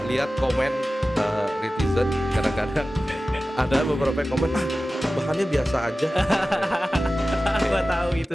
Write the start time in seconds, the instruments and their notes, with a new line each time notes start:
Already playing: upright bass G1, tine electric piano A3 D4 E4 G4, flugelhorn C5
0.18 ride
0.37 kick, ride
0.50 flugelhorn C5, kick, ride
0.83 ride
1.02 upright bass A1, kick, ride
1.16 flugelhorn A4, snare, hi-hat pedal, ride
1.47 ride
1.77 upright bass F1, tine electric piano A3 C4 D4, flugelhorn G4, kick, ride
1.83 tine electric piano G4
2.11 ride
2.31 ride
2.43 snare, hi-hat pedal, ride
2.76 flugelhorn A4, ride
2.95 upright bass G1, kick, ride
3.08 ride
3.28 kick
3.41 ride
3.61 upright bass A1, kick
3.71 upright bass A1, tine electric piano A#3 C#4 E4 G4, snare, hi-hat pedal, ride
4.05 upright bass C#2, ride
4.24 ride
4.34 upright bass D2, tine electric piano C4 E4 F4, kick, ride
4.39 tine electric piano G4, flugelhorn C5
4.70 snare, ride
4.89 snare, ride
5.01 upright bass A1, flugelhorn D5, snare, hi-hat pedal, ride
5.33 ride
5.53 kick, ride
5.65 flugelhorn D5, kick, ride
5.98 ride
6.18 upright bass C2, kick, ride
6.31 snare, hi-hat pedal, ride
6.63 ride
6.92 upright bass A1, tine electric piano C4 D4 G4, flugelhorn E5, kick, ride
6.98 tine electric piano B4
7.16 snare
7.27 snare, ride
7.47 ride
7.59 snare, hi-hat pedal, ride
7.91 ride
8.12 upright bass B1, kick